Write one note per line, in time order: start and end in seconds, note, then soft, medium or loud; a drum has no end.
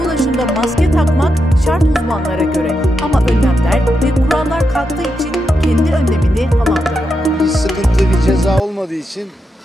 0.00 0.75 A#1 medium
0.00 0.74 A#3 medium
0.00 0.76 D4 medium
0.00 0.76 C5 medium
0.04 0.10 F4 medium
0.04 closed hi-hat soft
0.19 0.32 C4 loud
0.19 closed hi-hat loud
0.34 finger snap soft
0.34 closed hi-hat soft
0.41 finger snap soft
0.49 0.57 D5 loud
0.49 finger snap soft
0.49 closed hi-hat soft
0.56 finger snap soft
0.63 0.69 A#4 loud
0.63 finger snap soft
0.63 closed hi-hat soft
0.78 3.10 D#2 medium
0.78 3.11 F#3 medium
0.78 3.11 D#4 medium
0.78 0.87 D#4 loud
0.78 3.11 A#4 medium
0.78 kick loud
0.78 closed hi-hat medium
0.93 1.02 D#4 loud
0.93 closed hi-hat soft
1.07 1.16 D#5 medium
1.07 closed hi-hat medium
1.22 1.27 F#4 medium
1.22 closed hi-hat soft
1.37 closed hi-hat medium
1.52 kick loud
1.52 closed hi-hat soft
1.66 1.72 A#4 medium
1.66 closed hi-hat medium
1.81 1.94 D#4 loud
1.81 kick loud
1.81 closed hi-hat soft
1.96 snare loud
2.10 2.19 A#5 loud
2.10 closed hi-hat soft
2.25 2.30 D#5 loud
2.25 closed hi-hat medium
2.40 2.49 D#4 loud
2.40 closed hi-hat soft
2.54 2.63 D#4 loud
2.54 closed hi-hat medium
2.69 2.78 D#5 medium
2.69 closed hi-hat soft
2.84 2.89 F#4 medium
2.84 kick medium
2.84 closed hi-hat soft
2.99 finger snap soft
2.99 closed hi-hat soft
3.13 5.46 A#1 medium
3.13 5.46 A#3 medium
3.13 5.46 D4 medium
3.13 5.46 C5 medium
3.13 kick loud
3.13 closed hi-hat medium
3.21 closed hi-hat soft
3.28 3.33 F4 medium
3.28 finger snap soft
3.43 3.56 C4 loud
3.43 closed hi-hat medium
3.57 closed hi-hat soft
3.72 3.81 D5 loud
3.72 closed hi-hat medium
3.87 3.92 A#4 loud
3.87 closed hi-hat soft
4.02 4.10 C4 loud
4.02 closed hi-hat medium
4.16 4.25 C4 loud
4.16 kick loud
4.16 closed hi-hat soft
4.31 4.40 A#4 medium
4.31 snare loud
4.31 closed hi-hat medium
4.46 4.51 D4 medium
4.46 closed hi-hat soft
4.60 4.66 C5 medium
4.60 kick medium
4.60 closed hi-hat medium
4.75 4.80 F5 loud
4.75 closed hi-hat soft
4.90 5.03 D4 medium
4.90 closed hi-hat medium
5.04 5.13 C5 medium
5.04 finger snap soft
5.04 closed hi-hat soft
5.19 5.25 D4 medium
5.19 closed hi-hat soft
5.34 5.43 F4 medium
5.34 finger snap soft
5.34 closed hi-hat soft
5.49 7.81 D#2 medium
5.49 7.82 F#3 medium
5.49 7.82 D#4 medium
5.49 7.82 A#4 medium
5.49 5.54 D#5 loud
5.49 kick loud
5.49 closed hi-hat medium
5.63 5.72 D#4 loud
5.63 finger snap soft
5.63 closed hi-hat soft
5.78 5.87 D#4 loud
5.78 closed hi-hat medium
5.93 6.02 D#5 medium
6.07 6.13 F#4 medium
6.07 closed hi-hat medium
6.22 kick loud
6.22 closed hi-hat soft
6.37 closed hi-hat medium
6.52 6.57 A#4 medium
6.52 kick loud
6.52 closed hi-hat soft
6.66 6.79 D#4 loud
6.66 snare medium
6.66 closed hi-hat medium
6.76 snare medium
6.81 closed hi-hat soft
6.86 snare medium
6.96 7.04 F#5 loud
6.96 closed hi-hat medium
7.10 7.16 D#5 loud
7.10 closed hi-hat soft
7.25 7.34 D#4 loud
7.25 closed hi-hat medium
7.40 7.49 D#4 loud
7.40 closed hi-hat soft
7.54 7.63 D#5 medium
7.54 kick medium
7.54 closed hi-hat soft
7.69 7.74 F#4 medium
7.69 finger snap soft
7.69 closed hi-hat soft
7.84 8.60 A#1 medium
7.84 8.60 A#3 medium
7.84 8.60 D4 medium
7.84 8.60 C5 medium
7.84 kick medium
7.84 closed hi-hat medium
7.99 finger snap soft
7.99 closed hi-hat soft
8.13 8.18 F4 medium
8.13 closed hi-hat medium
8.28 8.41 C4 loud
8.28 closed hi-hat soft
8.43 closed hi-hat medium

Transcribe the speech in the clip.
ulaşımda maske takmak şart uzmanlara göre. Ama önlemler ve kurallar kalktığı için kendi önlemini alanda yok. Bir sıkıntı, bir ceza olmadığı için